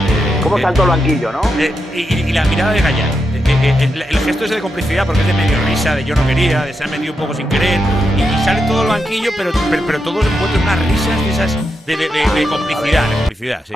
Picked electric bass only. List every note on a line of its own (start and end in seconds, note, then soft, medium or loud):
0.08 0.40 D1 loud
0.42 0.74 D1 medium
0.75 1.07 C2 medium
2.12 2.43 D1 medium
2.45 2.76 G1 loud
2.78 3.10 D1 loud
3.13 3.44 D1 medium
3.46 3.77 C2 loud
4.81 5.13 D1 medium
5.15 5.46 G1 medium
5.49 5.80 D1 loud
5.83 6.14 D1 medium
6.16 6.48 C2 medium
7.52 8.15 G1 loud
8.19 8.82 D1 loud
10.22 10.54 D1 loud
10.56 10.87 E1 medium
10.89 11.53 D1 loud
12.93 13.24 D1 loud